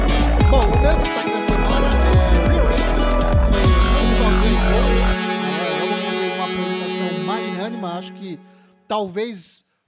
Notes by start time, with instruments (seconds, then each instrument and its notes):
Already playing: wobble bass F#1, ambient pad A3 D4 F#4, string section D4 F#5, clean electric guitar C#5
0.09 distorted electric guitar D4 A4 D5
0.19 wobble bass A1, closed hi-hat
0.40 wobble bass E1, ambient pad G#3 B3 E4, string section E4, clean electric guitar G#4, kick
0.62 closed hi-hat
0.69 string section B4
0.73 kick
0.85 wobble bass D#1, string section G#5
1.05 distorted electric guitar E4 B4 E5, closed hi-hat
1.27 clean electric guitar G#4
1.48 wobble bass E1, closed hi-hat
1.70 wobble bass E1, clean electric guitar C#5
1.91 wobble bass B1, closed hi-hat
2.13 kick
2.35 clean electric guitar D5, closed hi-hat
2.46 kick
2.56 wobble bass E1
2.77 wobble bass E1, distorted electric guitar E4 B4 E5, closed hi-hat
2.99 clean electric guitar D5
3.11 closed hi-hat
3.21 wobble bass E1, closed hi-hat
3.32 kick
3.54 distorted electric guitar E4 B4 E5
3.64 wobble bass F#1, ambient pad F#3 F#4 G#4 A4 C#5, string section F#4, distorted electric guitar F#4 C#5 F#5, clean electric guitar C#5, kick, crash
3.71 string section A3
3.99 string section G#5